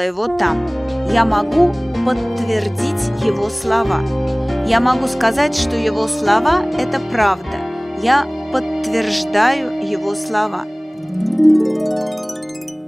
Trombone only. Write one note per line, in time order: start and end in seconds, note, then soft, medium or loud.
0.26 0.70 F4 loud
0.69 1.34 C4 medium
1.32 1.77 D4 medium
1.75 1.98 C4 medium
1.96 2.80 A#3 medium
3.66 4.10 G4 loud
4.08 4.52 C4 medium
4.50 4.73 D4 medium
4.71 5.37 C4 medium
5.36 6.28 D4 medium
6.26 7.21 D#4 medium
7.47 11.38 D#4 medium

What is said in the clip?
его там. Я могу подтвердить его слова. Я могу сказать, что его слова– это правда. Я подтверждаю его слова.